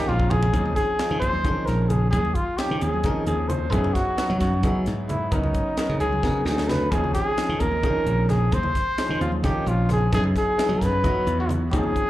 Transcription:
Already playing: F3 C4 C#4 D#4 G#4 A#4 D#5 F5 A#5
0.08 A#1 F4, low conga
0.20 kick
0.30 G#4, floor tom, low conga
0.43 floor tom
0.53 D#2 F3 C4 C#4 D#4 G#4, kick, closed hi-hat, high conga, low conga
0.66 low conga
0.75 G#4, kick, snare, closed hi-hat
0.99 F3 C4 C#4 D#4 F4, snare, closed hi-hat
1.11 D#3, low conga
1.20 D#2 C5, kick, closed hi-hat
1.33 high conga
1.44 D#3 F3 C4 C#4 D#4 G#4, kick, closed hi-hat, low conga
1.57 low conga
1.66 A#1 A#4, snare, closed hi-hat
1.89 G#4, closed hi-hat, low conga
2.11 D#2 G#4, kick, closed hi-hat, high conga, low conga
2.25 low conga
2.35 F4, kick, closed hi-hat
2.57 F3 C4 C#4 D#4 G4, snare, closed hi-hat
2.70 D#3, low conga
2.79 D#2 G#4, closed hi-hat
2.94 high conga
3.04 D#3 F3 C4 C#4 D#4 A#4, kick, closed hi-hat, low conga
3.16 low conga
3.26 D#2 G#4, closed hi-hat
3.49 C5, closed hi-hat, low conga
3.71 F#2 F#3 B3 D#4 E4 G#4, kick, closed hi-hat, high conga, low conga
3.84 low conga
3.94 F#4, kick, snare, closed hi-hat
4.17 F#3 B3 D#4 E4 F#4, snare, closed hi-hat
4.30 F#3, low conga
4.40 F#2 F#4, kick, snare, closed hi-hat
4.53 high conga
4.63 F#3 B3 D#4 E4 G#4, kick, closed hi-hat, low conga
4.75 low conga
4.86 G#2, snare, closed hi-hat
5.08 E4, closed hi-hat, low conga
5.31 C#2 F#3 B3 C#4 D#4 A#4, kick, closed hi-hat, high conga
5.43 low conga
5.54 kick, closed hi-hat
5.77 F#3 B3 C#4 D#4 A#4, snare, closed hi-hat
5.89 C#3, low conga
6.00 C#2 G#4, closed hi-hat, low conga
6.13 high conga
6.23 C#3 F#3 B3 C#4 D#4 A#4, kick, snare, low conga
6.45 D2 G#4, snare
6.58 snare
6.68 B4, snare, low conga
6.91 D#2 F3 C4 C#4 D#4 G#4, kick, closed hi-hat, high conga, low conga
7.04 low conga
7.14 G#4, kick, snare, closed hi-hat
7.38 F3 C4 C#4 D#4 G#4, snare, closed hi-hat
7.49 D#3, low conga
7.60 D#2 A#4, kick, closed hi-hat
7.71 high conga
7.83 D#3 F3 C4 C#4 D#4 G#4, kick, closed hi-hat, low conga
7.95 low conga
8.06 A#1, closed hi-hat
8.29 G#4, snare, closed hi-hat, low conga
8.52 D#2 C5, kick, closed hi-hat, high conga, low conga
8.63 low conga
8.75 kick, snare, closed hi-hat
8.98 F3 C4 C#4 D#4 G#4, snare, closed hi-hat
9.09 D#3, low conga
9.21 D#2 F4, closed hi-hat
9.32 high conga
9.43 D#3 F3 C4 C#4 D#4 F4 G4, kick, snare, closed hi-hat, low conga
9.55 low conga
9.66 A#1 F4, closed hi-hat
9.89 G#4, snare, closed hi-hat, low conga
10.12 F#2 F#3 B3 D#4 E4 G#4, kick, closed hi-hat, high conga, low conga
10.24 low conga
10.36 G#4, kick, snare, closed hi-hat
10.58 F#3 B3 D#4 E4 G#4, snare, closed hi-hat
10.69 F#3, low conga
10.81 F#2 B4, kick, snare, closed hi-hat
10.92 high conga
11.03 F#3 B3 D#4 E4 F#4, kick, closed hi-hat, low conga
11.15 low conga
11.27 E2, closed hi-hat
11.40 F#4
11.49 closed hi-hat, low conga
11.71 D#2 F3 C4 C#4 D#4 G#4, kick, closed hi-hat, high conga
11.83 low conga
11.95 kick, closed hi-hat, low conga

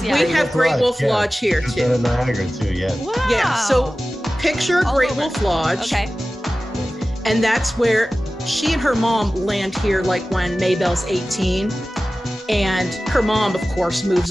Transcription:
Already playing: G3 B3 D4 E4 G4 F#5, riser
0.00 closed hi-hat, shaker
0.12 B2, clap, open hi-hat, high bongo, low conga, shaker
0.27 closed hi-hat, high conga, shaker
1.50 B1 D3 A3 B3 C#4 F#4 C#5, kick, closed hi-hat, crash, shaker
1.65 closed hi-hat, high conga, shaker
1.78 B2, open hi-hat, high bongo, shaker
1.93 muted fingered electric bass stroke, closed hi-hat, shaker
2.06 B1, kick, clap, closed hi-hat, high bongo, high conga, shaker
2.21 closed hi-hat, shaker
2.33 B2, open hi-hat, low conga, shaker
2.47 closed hi-hat, high bongo, high conga, shaker
2.61 B1, kick, closed hi-hat, shaker
2.75 closed hi-hat, high bongo, shaker
2.88 B2 D3 A3 B3 C#4 F#4, open hi-hat, high conga, low conga, shaker
3.03 muted fingered electric bass stroke, closed hi-hat, shaker
3.14 B1, kick, clap, closed hi-hat, high bongo, shaker
3.30 closed hi-hat, shaker
3.43 B2, open hi-hat, high bongo, high conga, shaker
3.57 closed hi-hat, shaker
3.70 B1 G#3 B3 C#4 E4 F#4, kick, closed hi-hat, shaker
3.85 closed hi-hat, high bongo, high conga, shaker
3.98 B2, open hi-hat, shaker
4.12 muted fingered electric bass stroke, closed hi-hat, high bongo, shaker
4.25 B1, kick, clap, closed hi-hat, high conga, shaker
4.40 closed hi-hat, shaker
4.53 B2, clap, open hi-hat, high bongo, low conga, shaker
4.68 closed hi-hat, high conga, shaker
4.81 B1, kick, closed hi-hat, high bongo, shaker
4.95 closed hi-hat, shaker
5.09 B2, open hi-hat, high conga, shaker
5.23 G#3 B3 C#4 E4 G#4, muted fingered electric bass stroke, closed hi-hat, high bongo, shaker
5.35 B1, kick, clap, closed hi-hat, shaker
5.50 closed hi-hat, high bongo, shaker
5.63 B2, open hi-hat, high conga, shaker
5.78 closed hi-hat, shaker
5.91 B1 G3 B3 D4 F#4 A4, kick, closed hi-hat, high bongo, shaker
6.06 closed hi-hat, high conga, shaker
6.18 B2, open hi-hat, high bongo, shaker
6.32 muted fingered electric bass stroke, closed hi-hat, shaker
6.45 B1, kick, clap, closed hi-hat, high conga, shaker
6.60 closed hi-hat, high bongo, shaker
6.74 B2, open hi-hat, low conga, shaker
6.88 closed hi-hat, high bongo, high conga, shaker
7.01 B1, kick, closed hi-hat, shaker
7.15 closed hi-hat, shaker
7.29 B2 G3 B3 D4 F#4 A4, open hi-hat, high bongo, high conga, low conga, shaker
7.42 muted fingered electric bass stroke, closed hi-hat, shaker
7.55 B1, kick, clap, closed hi-hat, high bongo, shaker
7.71 closed hi-hat, shaker
7.84 B2, open hi-hat, high conga, shaker
7.98 closed hi-hat, high bongo, shaker
8.10 B1 G3 B3 D4 E4 G4, kick, closed hi-hat, shaker
8.26 closed hi-hat, high bongo, high conga, shaker
8.39 B2, open hi-hat, shaker
8.53 muted fingered electric bass stroke, closed hi-hat, shaker
8.66 B1, kick, clap, closed hi-hat, high bongo, high conga, shaker
8.81 closed hi-hat, shaker
8.93 B2, clap, open hi-hat, high bongo, low conga, shaker
9.08 closed hi-hat, high conga, shaker
9.22 B1, kick, closed hi-hat, shaker
9.35 closed hi-hat, high bongo, shaker
9.49 B2, open hi-hat, high conga, shaker
9.63 muted fingered electric bass stroke, closed hi-hat, high bongo, shaker
9.76 B1 G3 B3 D4 E4 B4, kick, clap, closed hi-hat, shaker
9.90 closed hi-hat, shaker
10.04 B2, open hi-hat, high bongo, high conga, shaker
10.19 closed hi-hat, shaker
10.31 B1 C#3 D3 A3 B3 F#4 B4 D5, kick, closed hi-hat, shaker
10.45 closed hi-hat, high conga, shaker
10.59 B2, open hi-hat, high bongo, shaker
10.73 muted fingered electric bass stroke, closed hi-hat, shaker
10.86 B1 B4, kick, clap, closed hi-hat, high bongo, high conga, shaker
11.01 closed hi-hat, shaker
11.13 B2 B4, open hi-hat, low conga, shaker
11.28 A4, closed hi-hat, high bongo, high conga, shaker
11.41 B1 B4, kick, closed hi-hat, shaker
11.56 closed hi-hat, high bongo, shaker
11.69 B2 D3 A3 B3 C#4 F#4, open hi-hat, high conga, low conga, shaker
11.83 muted fingered electric bass stroke, closed hi-hat, shaker
11.97 B1, kick, clap, closed hi-hat, high bongo, shaker
12.12 closed hi-hat, shaker
12.24 B2, open hi-hat, high bongo, high conga, shaker
12.39 closed hi-hat, shaker
12.51 B1 G#3 B3 C#4 E4 F#4 B4, kick, closed hi-hat, shaker
12.66 closed hi-hat, high bongo, high conga, shaker
12.79 B2 E5, open hi-hat, shaker
12.93 muted fingered electric bass stroke, closed hi-hat, high bongo, shaker
13.07 B1, kick, clap, closed hi-hat, high conga, shaker
13.21 closed hi-hat, shaker
13.34 B2, clap, open hi-hat, high bongo, low conga, shaker
13.49 closed hi-hat, high conga, shaker
13.62 B1, kick, closed hi-hat, high bongo, shaker
13.77 closed hi-hat, shaker
13.90 B2, open hi-hat, high conga, shaker
14.03 G#3 B3 C#4 E4 G#4, muted fingered electric bass stroke, closed hi-hat, high bongo, shaker
14.17 B1, kick, clap, closed hi-hat, shaker

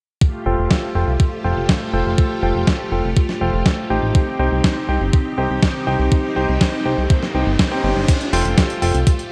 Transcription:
0.21 A3 F4 G4, kick
0.46 F1 F4 A4 C5 G5
0.58 F1
0.71 kick, snare
0.95 F1 F4 A4 C5 G5
1.08 C2
1.20 kick
1.44 F1 F4 A4 C5 G5
1.57 F1
1.69 kick, snare
1.93 F1 F4 A4 C5 G5
2.06 F1
2.18 kick
2.43 F1 F4 A4 C5 G5
2.55 F1
2.67 kick, snare
2.92 F1 F4 A4 C5 G5
3.04 F1
3.17 kick
3.29 snare
3.41 F1 F4 A4 C5 G5
3.54 F1
3.66 kick, snare
3.90 A1 D#4 G4 C5 G5
4.03 A1
4.15 C4 D#4 G4, kick, riser
4.39 C2 D#4 G4 C5 G5
4.52 C2
4.64 kick, snare
4.89 C2 D#4 G4 C5 G5
5.01 G1
5.13 kick
5.38 C2 D#4 G4 C5 G5
5.50 C2
5.63 kick, snare
5.87 C2 D#4 G4 C5 G5
5.99 C2
6.12 kick
6.36 C2 D#4 G4 C5 G5
6.49 C2
6.61 kick, snare
6.85 C2 D#4 G4 C5 G5
6.98 C2
7.10 kick
7.23 snare
7.35 C2 D#4 G4 C5 G5
7.47 G1
7.59 kick, snare
7.72 D#4 G4 C5 G5
7.84 G1 D#4 G4 C5 G5
7.96 G1
8.08 A3 F4 G4, kick, closed hi-hat, crash
8.21 closed hi-hat
8.33 F1 F4 A4 C5 G5, open hi-hat
8.45 F1, closed hi-hat
8.58 kick, snare, closed hi-hat
8.70 closed hi-hat
8.82 F1 F4 A4 C5 G5, open hi-hat
8.95 C2, closed hi-hat
9.07 kick, closed hi-hat
9.19 closed hi-hat

